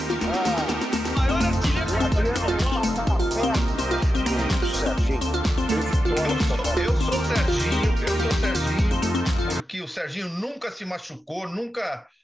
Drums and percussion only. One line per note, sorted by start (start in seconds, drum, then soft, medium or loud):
0.10 snare medium
0.10 tambourine soft
0.21 snare loud
0.21 closed hi-hat medium
0.21 tambourine soft
0.34 snare medium
0.34 closed hi-hat soft
0.34 tambourine soft
0.45 snare loud
0.45 open hi-hat loud
0.45 tambourine medium
0.58 snare loud
0.58 closed hi-hat soft
0.58 tambourine soft
0.69 snare loud
0.69 closed hi-hat medium
0.69 tambourine soft
0.81 snare loud
0.81 closed hi-hat soft
0.81 tambourine soft
0.93 snare loud
0.93 open hi-hat loud
0.93 tambourine medium
1.05 snare medium
1.05 open hi-hat medium
1.05 tambourine soft
1.17 kick loud
1.17 closed hi-hat medium
1.17 tambourine soft
1.30 tambourine soft
1.41 open hi-hat loud
1.41 tambourine medium
1.53 closed hi-hat medium
1.53 tambourine soft
1.64 kick loud
1.64 snare loud
1.64 closed hi-hat medium
1.64 tambourine soft
1.77 tambourine soft
1.88 open hi-hat loud
1.88 tambourine medium
2.01 closed hi-hat medium
2.01 tambourine soft
2.12 kick loud
2.12 closed hi-hat medium
2.12 tambourine soft
2.25 tambourine soft
2.36 finger snap medium
2.36 open hi-hat loud
2.36 tambourine medium
2.48 closed hi-hat medium
2.48 tambourine soft
2.59 kick loud
2.59 snare loud
2.59 closed hi-hat medium
2.59 tambourine soft
2.73 tambourine soft
2.83 open hi-hat loud
2.83 tambourine medium
2.96 closed hi-hat medium
2.96 tambourine soft
3.07 kick loud
3.07 closed hi-hat medium
3.07 tambourine soft
3.20 open hi-hat medium
3.20 tambourine soft
3.31 open hi-hat loud
3.31 tambourine medium
3.43 closed hi-hat medium
3.43 tambourine soft
3.55 kick loud
3.55 snare loud
3.55 closed hi-hat medium
3.55 tambourine soft
3.68 tambourine soft
3.79 open hi-hat loud
3.79 tambourine medium
3.91 closed hi-hat medium
3.91 tambourine soft
4.02 kick loud
4.02 closed hi-hat medium
4.02 tambourine soft
4.16 tambourine soft
4.26 finger snap medium
4.26 open hi-hat loud
4.26 tambourine medium
4.39 snare soft
4.39 closed hi-hat medium
4.39 tambourine soft
4.50 kick loud
4.50 snare loud
4.50 closed hi-hat medium
4.50 tambourine soft
4.63 tambourine soft
4.74 open hi-hat loud
4.74 tambourine medium
4.86 open hi-hat medium
4.86 tambourine soft
4.98 kick loud
4.98 closed hi-hat medium
4.98 tambourine soft
5.11 tambourine soft
5.21 open hi-hat loud
5.21 tambourine medium
5.34 closed hi-hat medium
5.34 tambourine soft
5.45 kick loud
5.45 snare loud
5.45 closed hi-hat medium
5.45 tambourine soft
5.58 tambourine soft
5.69 open hi-hat loud
5.69 tambourine medium
5.82 closed hi-hat medium
5.82 tambourine soft
5.93 kick loud
5.93 closed hi-hat medium
5.93 tambourine soft
6.06 tambourine soft
6.17 finger snap medium
6.17 open hi-hat loud
6.17 tambourine medium
6.29 closed hi-hat medium
6.29 tambourine soft
6.40 kick loud
6.40 snare loud
6.40 closed hi-hat medium
6.40 tambourine soft
6.54 tambourine soft
6.64 open hi-hat loud
6.64 tambourine medium
6.77 closed hi-hat medium
6.77 tambourine soft
6.88 kick loud
6.88 closed hi-hat medium
6.88 tambourine soft
7.01 open hi-hat medium
7.01 tambourine soft
7.12 open hi-hat loud
7.12 tambourine medium
7.24 closed hi-hat medium
7.24 tambourine soft
7.36 kick loud
7.36 snare loud
7.36 closed hi-hat medium
7.36 tambourine soft
7.49 tambourine soft
7.60 open hi-hat loud
7.60 tambourine medium
7.72 closed hi-hat medium
7.72 tambourine soft
7.83 kick loud
7.83 closed hi-hat medium
7.83 tambourine soft
7.96 tambourine soft
8.07 finger snap medium
8.07 open hi-hat loud
8.07 tambourine medium
8.19 snare soft
8.19 closed hi-hat medium
8.19 tambourine soft
8.31 kick loud
8.31 snare loud
8.31 closed hi-hat soft
8.31 tambourine soft
8.44 tambourine soft
8.55 open hi-hat loud
8.55 tambourine medium
8.67 open hi-hat medium
8.67 tambourine soft
8.79 kick loud
8.79 closed hi-hat medium
8.79 tambourine soft
8.92 tambourine soft
9.03 open hi-hat loud
9.03 tambourine medium
9.15 closed hi-hat medium
9.15 tambourine soft
9.26 kick loud
9.26 snare loud
9.26 closed hi-hat medium
9.26 tambourine soft
9.39 tambourine soft
9.50 open hi-hat loud
9.50 tambourine medium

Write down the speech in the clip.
Ah, Maior artilheiro da história de São Adriano Paulo. passa perto do, do Serginho. Fez história Eu sou, Paulo. eu sou Serginho, eu sou Serginho, porque o Serginho nunca se machucou, nunca.